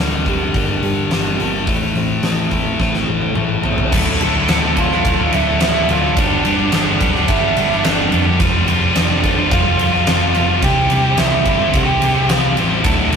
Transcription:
Already playing: picked electric bass D1, steel-string acoustic guitar G2 A#3
0.00 distorted electric guitar G2 D3 G3, steel-string acoustic guitar D4
0.26 distorted electric guitar G2 D3 G3, steel-string acoustic guitar G3, kick, open hi-hat
0.54 picked electric bass G1, distorted electric guitar G2 D3 G3, steel-string acoustic guitar A#3, kick, open hi-hat
0.82 picked electric bass G1, steel-string acoustic guitar G4, open hi-hat
1.11 picked electric bass G1, distorted electric guitar G2 D3 G3, steel-string acoustic guitar D4, snare, open hi-hat
1.39 picked electric bass G1, distorted electric guitar G2 D3 G3, steel-string acoustic guitar A#3, open hi-hat
1.67 picked electric bass A1, steel-string acoustic guitar A2, distorted electric guitar A2 E3 A3, kick, open hi-hat
1.95 picked electric bass A1, steel-string acoustic guitar C4, open hi-hat
2.23 picked electric bass A1, distorted electric guitar A2 E3 A3, steel-string acoustic guitar E4, snare, open hi-hat
2.51 distorted electric guitar A2 E3 A3, steel-string acoustic guitar A3, kick, open hi-hat
2.80 picked electric bass A1, distorted electric guitar A2 E3 A3, steel-string acoustic guitar C4, kick, snare
2.94 snare
3.08 picked electric bass A1, steel-string acoustic guitar A4
3.21 high tom
3.35 picked electric bass A1, distorted electric guitar A2 E3 A3, steel-string acoustic guitar E4, mid tom
3.64 distorted electric guitar A2 E3 A3, steel-string acoustic guitar C4, floor tom
3.78 floor tom
3.91 picked electric bass D1, distorted electric guitar D2 A2 D3 A3 E4, kick, crash
4.20 picked electric bass D1, distorted electric guitar A2 D3 A3 E4, lead electric guitar A4 A5, ride
4.34 distorted electric guitar D3 A3 E4
4.48 picked electric bass D1, distorted electric guitar D2 A2 D3 A3 E4, snare, ride
4.62 distorted electric guitar D3 A3 E4
4.76 distorted electric guitar A2 D3 A3 E4, lead electric guitar F4 F5, kick, ride
4.91 distorted electric guitar D3 A3 E4, snare
5.05 picked electric bass D1, kick, ride
5.19 distorted electric guitar D3 A3 E4
5.32 picked electric bass D1, overdriven electric guitar A2 D3 A3 E4, lead electric guitar E4 E5, ride
5.47 distorted electric guitar D3 A3 E4
5.60 picked electric bass D1, distorted electric guitar D2 A2 D3 A3 E4, lead electric guitar E4 E5, snare, ride
5.88 picked electric bass D1, distorted electric guitar A2 D3 A3 E4, lead electric guitar F4 F5, ride
6.02 distorted electric guitar D3 A3 E4
6.14 picked electric bass G1, distorted electric guitar G2 D3 G3 B3 D4 G4, lead electric guitar D4 D5, kick, ride
6.43 picked electric bass G1, distorted electric guitar G3 B3 D4 G4, ride
6.57 distorted electric guitar G3 B3 D4 G4
6.70 picked electric bass G1, distorted electric guitar G2 D3 G3 B3 D4 G4, snare, ride
6.84 distorted electric guitar G3 B3 D4 G4
6.98 picked electric bass D1, distorted electric guitar G3 B3 D4 G4, lead electric guitar D4 D5, kick, ride
7.12 distorted electric guitar G3 B3 D4 G4, snare
7.27 picked electric bass G1, lead electric guitar E4 E5, kick, ride
7.40 distorted electric guitar G3 B3 D4 G4
7.55 picked electric bass G1, overdriven electric guitar G3 B3 D4 G4, ride
7.68 distorted electric guitar G3 B3 D4 G4, snare
7.81 distorted electric guitar G2 D3 G3 B3 D4 G4, lead electric guitar D4 D5, snare, ride
7.86 picked electric bass G1
8.10 picked electric bass F2, distorted electric guitar G3 B3 D4 G4, ride
8.24 distorted electric guitar G3 B3 D4 G4
8.38 picked electric bass F1, distorted electric guitar F2 C3 F3 G3 C4 F4, kick, ride
8.66 picked electric bass F1, distorted electric guitar F3 G3 C4 F4, ride
8.80 distorted electric guitar F3 G3 C4 F4
8.94 picked electric bass F1, distorted electric guitar F2 C3 F3 G3 C4 F4, lead electric guitar D4 D5, snare, ride
9.08 distorted electric guitar F3 G3 C4 F4
9.21 distorted electric guitar F3 G3 C4 F4, kick, ride
9.36 distorted electric guitar F3 G3 C4 F4
9.51 picked electric bass F1, lead electric guitar F4 F5, kick, ride
9.64 distorted electric guitar F3 G3 C4 F4
9.79 picked electric bass F1, overdriven electric guitar F3 G3 C4 F4, ride
9.91 distorted electric guitar F3 G3 C4 F4, snare
10.06 picked electric bass F1, distorted electric guitar F2 C3 F3 G3 C4 F4, snare, ride
10.34 picked electric bass F1, distorted electric guitar F3 G3 C4 F4, ride
10.48 distorted electric guitar F3 G3 C4 F4
10.62 picked electric bass C2, distorted electric guitar C3 G3 C4 E4 G4 C5, lead electric guitar G4 G5, kick, ride
10.89 picked electric bass C2, distorted electric guitar C4 E4 G4 C5, ride
11.04 distorted electric guitar C4 E4 G4 C5
11.17 picked electric bass C2, distorted electric guitar C3 G3 C4 E4 G4 C5, lead electric guitar E4 E5, snare, ride
11.31 distorted electric guitar C4 E4 G4 C5
11.45 picked electric bass G1, distorted electric guitar C4 E4 G4 C5, kick, ride
11.58 distorted electric guitar C4 E4 G4 C5
11.73 picked electric bass C2, lead electric guitar G4 G5, kick, ride
11.86 distorted electric guitar C4 E4 G4 C5
12.01 picked electric bass C2, overdriven electric guitar C4 E4 G4 C5, ride
12.14 distorted electric guitar C4 E4 G4 C5
12.28 picked electric bass C2, distorted electric guitar C3 G3 C4 E4 G4 C5, snare, ride
12.33 lead electric guitar F5
12.55 picked electric bass A1, distorted electric guitar C4 E4 G4 C5, ride
12.69 distorted electric guitar C4 E4 G4 C5
12.83 picked electric bass D1, distorted electric guitar D2 A2 D3 A3 E4, kick, ride
13.11 picked electric bass D1, distorted electric guitar A2 D3, ride

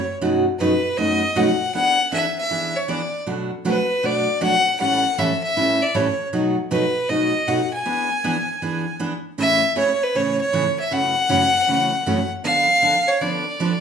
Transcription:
Already playing: fiddle C#5
0.21 steel-string acoustic guitar F#2 B2 F#3 A3 D#4 F#4
0.59 steel-string acoustic guitar F#2 B2 F#3 A3 D#4 F#4, fiddle B4
0.97 steel-string acoustic guitar F#2 B2 F#3 A3 D#4 F#4, fiddle D#5
1.35 steel-string acoustic guitar F#2 B2 F#3 A3 D#4 F#4, fiddle F#5
1.74 steel-string acoustic guitar E3 B3 D4 G#4, fiddle F#5
2.12 steel-string acoustic guitar E3 B3 D4 G#4, fiddle E5
2.38 fiddle E5
2.50 steel-string acoustic guitar E3 B3 D4 G#4
2.76 fiddle C#5
2.88 steel-string acoustic guitar E3 B3 D4 G#4, fiddle D5
3.26 steel-string acoustic guitar B2 F#3 A3 D4 F#4
3.65 steel-string acoustic guitar B2 F#3 A3 D4 F#4, fiddle B4
4.03 steel-string acoustic guitar B2 F#3 A3 D4 F#4, fiddle D5
4.41 steel-string acoustic guitar B2 F#3 A3 D4 F#4, fiddle F#5
4.79 steel-string acoustic guitar A2 E3 G3 C#4 E4 A4, fiddle F#5
5.18 steel-string acoustic guitar A2 E3 G3 C#4 E4 A4, fiddle E5
5.43 fiddle E5
5.56 steel-string acoustic guitar A2 E3 G3 C#4 E4 A4
5.82 fiddle D5
5.94 steel-string acoustic guitar A2 E3 G3 C#4 E4 A4, fiddle C#5
6.33 steel-string acoustic guitar B2 F#3 A3 D#4 F#4
6.71 steel-string acoustic guitar B2 F#3 A3 D#4 F#4, fiddle B4
7.09 steel-string acoustic guitar B2 F#3 A3 D#4 F#4, fiddle D#5
7.48 steel-string acoustic guitar B2 F#3 A3 D#4 F#4, fiddle F#5
7.73 fiddle G#5
7.86 steel-string acoustic guitar E3 B3 D4 G#4
8.24 steel-string acoustic guitar E3 B3 D4 G#4
8.62 steel-string acoustic guitar E3 B3 D4 G#4
8.99 steel-string acoustic guitar E3 B3 D4 G#4
9.38 steel-string acoustic guitar A2 C#3 E3 A3 C#4 G#4, fiddle E5
9.76 steel-string acoustic guitar A2 C#3 E3 A3 C#4 G#4, fiddle C#5
10.03 fiddle B4
10.15 steel-string acoustic guitar A2 C#3 E3 A3 C#4 G#4, fiddle C#5
10.41 fiddle C#5
10.53 steel-string acoustic guitar A2 C#3 E3 A3 C#4 G#4
10.80 fiddle E5
10.91 steel-string acoustic guitar F#2 C#3 E3 A3 C#4 F#4, fiddle F#5
11.29 steel-string acoustic guitar F#2 C#3 E3 A3 C#4 F#4
11.67 steel-string acoustic guitar F#2 C#3 E3 A3 C#4 F#4
12.06 steel-string acoustic guitar F#2 C#3 E3 A3 C#4 F#4
12.44 steel-string acoustic guitar D3 F3 B3 D4 A4, fiddle F5
12.82 steel-string acoustic guitar D3 F3 B3 D4 A4
13.08 fiddle C#5
13.21 steel-string acoustic guitar D3 F3 B3 D4 A4, fiddle D5
13.60 steel-string acoustic guitar D3 F3 B3 D4 A4

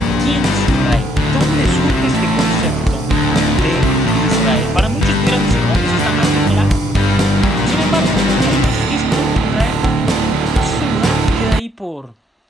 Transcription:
Already playing: picked electric bass A#1, steel-string acoustic guitar G2 D3 G3, distorted electric guitar A#2 A#3
0.19 steel-string acoustic guitar D3, open hi-hat
0.43 picked electric bass G1, distorted electric guitar G2 G3, steel-string acoustic guitar G2, snare, open hi-hat
0.67 picked electric bass C2, distorted electric guitar C3 C4, steel-string acoustic guitar D3, kick, open hi-hat
0.91 steel-string acoustic guitar D2, kick, open hi-hat
1.16 picked electric bass D1, distorted electric guitar D2 D3, kick, open hi-hat
1.39 steel-string acoustic guitar A3, snare, open hi-hat
1.63 picked electric bass F1, distorted electric guitar F2 F3, steel-string acoustic guitar F#4, kick, open hi-hat
1.88 picked electric bass C2, distorted electric guitar C3 C4, steel-string acoustic guitar D3, kick, open hi-hat
2.13 picked electric bass A1, distorted electric guitar A2 A3, open hi-hat
2.37 steel-string acoustic guitar D3, snare, open hi-hat
2.60 picked electric bass D1, distorted electric guitar D2, steel-string acoustic guitar A3, open hi-hat
2.85 steel-string acoustic guitar D2, kick, open hi-hat
3.09 picked electric bass D1, distorted electric guitar D2 D3, kick, open hi-hat
3.33 steel-string acoustic guitar A3, snare, open hi-hat
3.57 picked electric bass F1, distorted electric guitar F2 F3, steel-string acoustic guitar F#4, kick, open hi-hat
3.71 snare
3.81 picked electric bass C2, distorted electric guitar C3 C4, steel-string acoustic guitar D3, kick, open hi-hat
4.06 picked electric bass A1, distorted electric guitar A2 A3, open hi-hat
4.29 steel-string acoustic guitar D3, snare, open hi-hat
4.52 picked electric bass D1, distorted electric guitar D2, steel-string acoustic guitar A3, open hi-hat
4.77 steel-string acoustic guitar G2, kick, open hi-hat
5.01 picked electric bass G1, distorted electric guitar G2 G3, kick, open hi-hat
5.26 steel-string acoustic guitar D3, snare, open hi-hat
5.49 picked electric bass A#1, distorted electric guitar A#2 A#3, steel-string acoustic guitar G3, kick, open hi-hat
5.73 picked electric bass F2, steel-string acoustic guitar G2, distorted electric guitar F3 F4, kick, open hi-hat
5.98 picked electric bass D2, distorted electric guitar D3 D4, open hi-hat
6.22 steel-string acoustic guitar G2, snare, open hi-hat
6.46 picked electric bass G1, distorted electric guitar G2, steel-string acoustic guitar D3, open hi-hat
6.70 steel-string acoustic guitar G2, kick, open hi-hat
6.95 picked electric bass G1, distorted electric guitar G2 G3, kick, open hi-hat
7.19 steel-string acoustic guitar D3, snare, open hi-hat
7.43 picked electric bass A#1, distorted electric guitar A#2 A#3, steel-string acoustic guitar G3, kick, open hi-hat
7.56 snare
7.67 picked electric bass A#1, steel-string acoustic guitar G2, distorted electric guitar A#2 A#3, snare
7.80 snare
7.91 steel-string acoustic guitar D3, snare
8.04 snare
8.15 picked electric bass G1, distorted electric guitar G2 G3, snare
8.28 snare
8.39 picked electric bass C2, distorted electric guitar C3 C4, steel-string acoustic guitar D3, snare
8.51 snare
8.63 picked electric bass D1, distorted electric guitar D2 A2 D3, kick, crash
8.87 picked electric bass D1, distorted electric guitar D2 A2 D3
9.11 picked electric bass D1, distorted electric guitar D2 A2 D3, snare, open hi-hat
9.35 picked electric bass D1, distorted electric guitar D2 A2 D3, kick
9.60 picked electric bass D1, distorted electric guitar D2 A2 D3, kick, open hi-hat
9.83 distorted electric guitar D2 A2 D3, kick
10.07 picked electric bass D1, distorted electric guitar D2 A2 D3, snare, open hi-hat
10.32 picked electric bass D1, distorted electric guitar D2 A2 D3
10.45 snare
10.56 picked electric bass D1, distorted electric guitar D2 A2 D3, kick, open hi-hat
10.79 picked electric bass D1, distorted electric guitar D2 A2 D3
11.03 picked electric bass D1, distorted electric guitar D2 A2 D3, snare, open hi-hat
11.27 picked electric bass D1, distorted electric guitar D2 A2 D3, kick
11.51 picked electric bass D1, distorted electric guitar D2 A2 D3, kick, open hi-hat

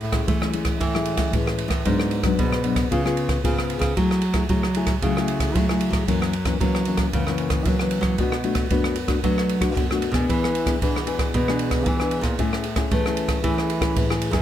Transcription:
Already playing: nylon-string guitar A2
0.01 ride
0.12 nylon-string guitar G#3 C#4 E4, kick, cross-stick, ride
0.27 nylon-string guitar E3 A3, kick, ride
0.41 nylon-string guitar G#3 C#4 E4, cross-stick
0.53 nylon-string guitar G#3 C#4 E4, ride
0.65 kick, cross-stick, ride
0.80 nylon-string guitar A2 E3, kick, ride
0.95 nylon-string guitar G#3 C#4 E4, cross-stick
1.05 ride
1.17 nylon-string guitar G#3 C#4 E4, kick, cross-stick, ride
1.33 nylon-string guitar A2 E3 G#3 C#4 E4, kick, ride
1.47 cross-stick
1.58 ride
1.68 nylon-string guitar A2, kick, cross-stick, ride
1.85 nylon-string guitar G#2 F#3 B3 D4, kick, ride
2.00 cross-stick
2.11 ride
2.23 nylon-string guitar F#3 B3 D4, kick, cross-stick, ride
2.39 nylon-string guitar G#2 B2, kick, ride
2.52 cross-stick
2.64 nylon-string guitar F#3 B3 D4, ride
2.76 kick, cross-stick, ride
2.91 nylon-string guitar C#3 B3 F4 G#4, kick, ride
3.05 nylon-string guitar B3 F4 G#4, cross-stick
3.17 ride
3.29 kick, cross-stick, ride
3.44 nylon-string guitar G#2 C#3 B3 F4 G#4, kick, ride
3.59 cross-stick
3.70 ride
3.79 nylon-string guitar C#3, kick, cross-stick, ride
3.96 nylon-string guitar F#3 A3 E4 G#4, kick, ride
4.11 cross-stick
4.22 ride
4.34 nylon-string guitar A3 E4 G#4, kick, cross-stick, ride
4.49 nylon-string guitar C#3 F#3 A3 E4 G#4, kick, ride
4.63 cross-stick
4.75 nylon-string guitar A3 E4 G#4, ride
4.87 kick, cross-stick, ride
5.02 nylon-string guitar C#3 F#3 A3 E4 G#4, kick, ride
5.17 nylon-string guitar A3 E4 G#4, cross-stick
5.28 ride
5.40 kick, cross-stick, ride
5.55 nylon-string guitar C#3 F#3 A3 E4 G#4, kick, ride
5.69 nylon-string guitar A3 E4 G#4, cross-stick
5.81 ride
5.91 nylon-string guitar F#3, kick, cross-stick, ride
6.07 nylon-string guitar F#2 E3 F#3 A#3 C#4, kick, ride
6.22 cross-stick
6.33 ride
6.45 nylon-string guitar E3 A#3 C#4, kick, cross-stick, ride
6.60 nylon-string guitar C#3 E3 F#3 A#3 C#4, kick, ride
6.75 cross-stick
6.85 nylon-string guitar E3 A#3 C#4, ride
6.97 kick, cross-stick, ride
7.13 nylon-string guitar F#2 C#3 E3 A#3 C#4, kick, ride
7.27 nylon-string guitar E3 A#3 C#4, cross-stick
7.38 ride
7.50 kick, cross-stick, ride
7.65 nylon-string guitar C#3 E3 F#3 A#3 C#4, kick, ride
7.79 nylon-string guitar E3 A#3 C#4, cross-stick
7.91 ride
8.01 nylon-string guitar F#3, kick, cross-stick, ride
8.18 nylon-string guitar B2 A3 D4 F#4, kick, ride
8.32 cross-stick
8.43 nylon-string guitar A3 D4 F#4, ride
8.55 kick, cross-stick, ride
8.70 nylon-string guitar F#2 A3 B3 D4 F#4, kick, ride
8.84 cross-stick
8.96 ride
9.08 nylon-string guitar A3 D4 F#4, kick, cross-stick, ride
9.23 nylon-string guitar B2 F#3 A3 D4 F#4, kick, ride
9.38 cross-stick
9.49 ride
9.60 nylon-string guitar A3 D4 F#4, kick, cross-stick, ride
9.76 nylon-string guitar F#2 B2, kick, ride
9.91 nylon-string guitar A3 D4 F#4, cross-stick
10.02 ride
10.12 nylon-string guitar B2 B3 D4 G#4, kick, cross-stick, ride
10.29 nylon-string guitar E3, kick, ride
10.44 cross-stick
10.55 ride
10.66 nylon-string guitar B3 D4 G#4, kick, cross-stick, ride
10.82 nylon-string guitar B2 E3 B3 D4 G#4, kick, ride
10.96 cross-stick
11.07 nylon-string guitar B3 D4 G#4, ride
11.19 kick, cross-stick, ride
11.34 nylon-string guitar B2 E3, kick, ride
11.48 nylon-string guitar B3 D4 G#4, cross-stick
11.59 ride
11.71 kick, cross-stick, ride
11.86 nylon-string guitar B2 E3 B3 D4 G#4, kick, ride
12.00 nylon-string guitar B3 D4 G#4, cross-stick
12.11 ride
12.21 nylon-string guitar A#2, kick, cross-stick, ride
12.39 nylon-string guitar A2 A3 C#4 E4 G#4, kick, ride
12.53 cross-stick
12.64 ride
12.76 nylon-string guitar C#4 E4 G#4, kick, cross-stick, ride
12.91 nylon-string guitar E3 A3, kick, ride
13.06 nylon-string guitar C#4 E4 G#4, cross-stick
13.17 ride
13.29 kick, cross-stick, ride
13.44 nylon-string guitar E3 A3 C#4 E4 G#4, kick, ride
13.58 cross-stick
13.70 ride
13.81 nylon-string guitar C#4 E4 G#4, kick, cross-stick, ride
13.96 nylon-string guitar A2 E3, kick, ride
14.10 nylon-string guitar C#4 E4 G#4, cross-stick
14.22 ride
14.31 nylon-string guitar F#2 B3 D4 G#4, kick, cross-stick, ride

